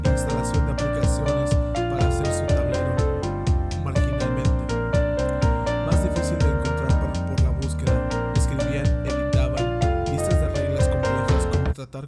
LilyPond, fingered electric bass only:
\new Staff \with { instrumentName = "Fingered electric bass" } { \clef bass \time 4/4 \key bes \major \tempo 4 = 123 bes,,8 bes,,8 bes,,8 bes,,8 bes,,8 c,8 bes,,8 bes,,8 | f,,8 f,,8 f,,8 f,,8 f,,8 g,,8 f,,8 f,,8 | bes,,8 bes,,8 bes,,8 bes,,8 bes,,8 c,8 bes,,8 bes,,8 | ees,8 ees,8 ees,8 ees,8 ees,8 f,8 ees,8 ees,8 |
bes,,8 bes,,8 bes,,8 bes,,8 bes,,8 c,8 bes,,8 bes,,8 | f,,8 f,,8 f,,8 f,,8 f,,8 g,,8 f,,8 f,,8 | }